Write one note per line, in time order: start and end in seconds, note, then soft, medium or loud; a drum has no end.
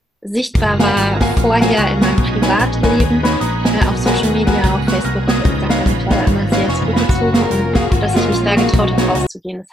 0.54 0.90 F#1 medium
0.54 2.15 G#3 medium
0.54 2.15 F4 medium
0.54 2.15 F#4 medium
0.54 2.15 A#4 medium
0.54 kick medium
0.54 closed hi-hat medium
0.79 0.89 F#4 medium
0.79 0.89 A#4 medium
0.79 0.90 F5 medium
0.79 0.90 G#5 medium
0.79 snare medium
0.79 closed hi-hat medium
0.96 1.31 G#1 medium
0.96 closed hi-hat medium
1.20 1.30 F#4 medium
1.20 1.31 A#4 medium
1.20 1.31 F5 medium
1.20 1.31 G#5 medium
1.20 kick medium
1.20 snare loud
1.20 closed hi-hat medium
1.37 1.71 A#1 medium
1.37 kick loud
1.37 closed hi-hat medium
1.60 1.71 F#4 medium
1.60 1.71 A#4 medium
1.60 1.71 F5 medium
1.60 1.71 G#5 medium
1.60 snare medium
1.60 closed hi-hat medium
1.77 2.13 C#2 medium
1.77 2.01 C#6 soft
1.77 2.01 F#6 medium
1.77 closed hi-hat medium
2.02 2.41 G#5 medium
2.02 2.41 C#6 medium
2.02 snare medium
2.02 closed hi-hat medium
2.18 2.53 B1 loud
2.18 2.80 B2 medium
2.18 3.79 G#3 medium
2.18 3.79 C#4 medium
2.18 3.79 D#4 medium
2.18 3.79 B4 medium
2.18 kick loud
2.18 closed hi-hat medium
2.42 2.52 D#4 medium
2.42 2.53 B4 medium
2.42 2.53 C#5 medium
2.42 2.53 G#5 medium
2.42 snare medium
2.42 closed hi-hat medium
2.59 2.84 A#1 medium
2.59 closed hi-hat medium
2.83 2.98 G#1 medium
2.83 2.93 D#4 medium
2.83 2.94 B4 medium
2.83 2.94 C#5 medium
2.83 2.94 G#5 medium
2.83 kick medium
2.83 snare loud
2.83 closed hi-hat soft
3.00 3.35 D#2 medium
3.00 kick loud
3.00 closed hi-hat medium
3.23 3.34 D#4 medium
3.23 3.34 B4 medium
3.23 3.34 C#5 medium
3.23 3.34 B5 medium
3.23 snare medium
3.23 closed hi-hat medium
3.40 3.76 A#1 medium
3.40 3.64 F#5 medium
3.40 3.64 A#5 medium
3.40 3.64 D#6 medium
3.40 closed hi-hat medium
3.65 4.04 D#5 medium
3.65 4.05 D#5 medium
3.65 4.04 G#5 medium
3.65 snare loud
3.65 closed hi-hat medium
3.81 4.16 B1 loud
3.81 4.43 B2 medium
3.81 5.42 G#3 medium
3.81 5.42 B3 medium
3.81 5.42 F#4 medium
3.81 5.43 A#4 medium
3.81 kick loud
3.81 closed hi-hat medium
4.05 4.16 F#4 medium
4.05 4.16 A#4 medium
4.05 4.16 B4 medium
4.05 4.16 G#5 medium
4.05 snare medium
4.05 closed hi-hat medium
4.22 4.57 D#2 medium
4.22 closed hi-hat medium
4.47 4.57 F#4 medium
4.47 4.57 A#4 medium
4.47 4.57 B4 medium
4.47 4.57 G#5 medium
4.47 kick medium
4.47 snare loud
4.47 closed hi-hat soft
4.64 4.98 C#2 medium
4.64 kick loud
4.64 closed hi-hat medium
4.87 5.04 C#6 medium
4.87 5.03 F#6 medium
4.87 snare loud
4.87 closed hi-hat medium
5.04 5.39 C2 medium
5.04 5.28 G#5 medium
5.04 5.28 F6 medium
5.04 5.28 A#6 medium
5.04 closed hi-hat medium
5.28 5.67 D#5 medium
5.28 5.68 D#6 medium
5.28 5.68 G#6 medium
5.28 snare loud
5.28 closed hi-hat medium
5.44 5.80 C#2 medium
5.44 6.07 C#3 medium
5.44 7.05 F3 medium
5.44 7.05 C#4 medium
5.44 7.05 D#4 medium
5.44 5.51 A#4 medium
5.44 kick loud
5.44 closed hi-hat medium
5.49 7.08 B4 medium
5.69 5.80 D#4 medium
5.69 5.80 B4 medium
5.69 5.80 C#5 medium
5.69 5.80 F5 medium
5.69 snare loud
5.69 closed hi-hat medium
5.86 6.21 A#1 medium
5.86 kick medium
5.86 closed hi-hat medium
6.11 6.21 D#4 medium
6.11 6.21 B4 medium
6.11 6.21 C#5 medium
6.11 6.21 F5 medium
6.11 kick medium
6.11 snare loud
6.11 closed hi-hat medium
6.27 6.62 G#1 medium
6.27 kick loud
6.27 closed hi-hat medium
6.52 6.62 D#4 medium
6.52 6.62 B4 medium
6.52 6.62 C#5 medium
6.52 6.62 F5 medium
6.52 snare loud
6.52 closed hi-hat medium
6.68 7.03 F1 medium
6.68 6.92 G#5 soft
6.68 6.92 C#6 medium
6.68 snare soft
6.82 mid tom medium
6.93 7.32 F5 soft
6.93 7.32 B5 medium
6.93 snare medium
7.09 7.44 F#1 loud
7.09 7.88 A#3 medium
7.09 7.42 C#4 medium
7.09 7.43 F#4 medium
7.09 7.40 F#4 medium
7.09 kick loud
7.09 closed hi-hat medium
7.33 7.43 A#3 medium
7.33 7.44 F#4 medium
7.33 7.44 G#4 medium
7.33 7.44 F5 medium
7.33 snare medium
7.33 closed hi-hat medium
7.41 7.92 C#4 medium
7.41 8.14 F4 medium
7.41 7.75 A#4 medium
7.51 7.85 F1 medium
7.51 closed hi-hat medium
7.73 7.84 A#3 medium
7.73 7.85 F#4 medium
7.73 7.91 G#4 medium
7.73 7.85 G#4 medium
7.73 7.85 F5 medium
7.73 kick medium
7.73 snare medium
7.73 closed hi-hat medium
7.90 8.16 G#1 medium
7.90 8.16 A#3 medium
7.90 8.57 C#4 medium
7.90 7.96 F#4 medium
7.90 8.15 F#4 medium
7.90 kick loud
7.90 closed hi-hat medium
8.15 8.30 F#1 medium
8.15 8.70 G#3 medium
8.15 8.26 A#3 medium
8.15 8.70 A#3 medium
8.15 8.49 F4 medium
8.15 8.56 F4 medium
8.15 8.26 F#4 medium
8.15 8.26 G#4 medium
8.15 8.26 D#5 medium
8.15 snare loud
8.15 closed hi-hat medium
8.32 8.67 A#1 medium
8.32 closed hi-hat medium
8.47 8.56 G#4 medium
8.56 8.67 A#3 medium
8.56 9.27 C#4 medium
8.56 9.27 D#4 medium
8.56 9.27 F#4 medium
8.56 8.67 F#4 medium
8.56 8.67 G#4 medium
8.56 8.67 F5 medium
8.56 snare loud
8.56 closed hi-hat medium
8.74 9.08 B1 loud
8.74 9.27 B2 medium
8.74 kick loud
8.74 closed hi-hat medium
8.98 9.08 B3 medium
8.98 9.08 D#4 medium
8.98 9.08 G#4 medium
8.98 9.08 C#5 medium
8.98 snare medium
8.98 closed hi-hat medium
9.14 9.27 C#2 medium
9.14 closed hi-hat medium